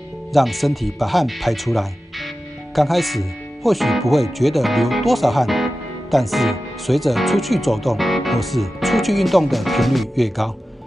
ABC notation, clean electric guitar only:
X:1
M:4/4
L:1/16
Q:"Swing 16ths" 1/4=72
K:F#mix
V:1 name="Clean electric guitar"
z2 [F,A,CF] z3 [F,A,CF] [F,A,CF] z2 [F,A,CF] z3 [F,A,CF] z | z2 [G,B,DG] z3 [G,B,DG] [G,B,DG] z2 [G,B,DG] z3 [G,B,DG] z | z2 [F,A,CF] z3 [F,A,CF] [F,A,CF] z2 [F,A,CF] z3 [F,A,CF] z |]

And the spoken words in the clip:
让身体把汗排出来。刚开始或许不会觉得流多少汗，但是随着出去走动或是出去运动的频率越高，